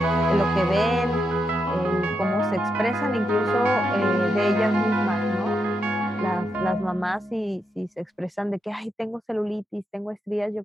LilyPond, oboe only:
\new Staff \with { instrumentName = "Oboe" } { \time 6/4 \key des \mixolydian \tempo 4 = 166 gis'8 gis'8 gis'8 gis'8 gis'8 gis'8 gis'8 gis'8 gis'8 gis'8 gis'8 r8 | f'8 f'8 f'8 f'8 f'8 f'8 f'8 f'8 f'8 f'8 f'8 f'8 | f'8 f'8 f'8 f'8 f'8 f'8 f'8 f'8 f'8 f'8 f'8 r8 | r1. | }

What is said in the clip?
lo que ven, el cómo se expresan incluso eh, de ellas mismas, ¿no? Las, las mamás si, si se expresan de que, ay, tengo celulitis, tengo estrías, yo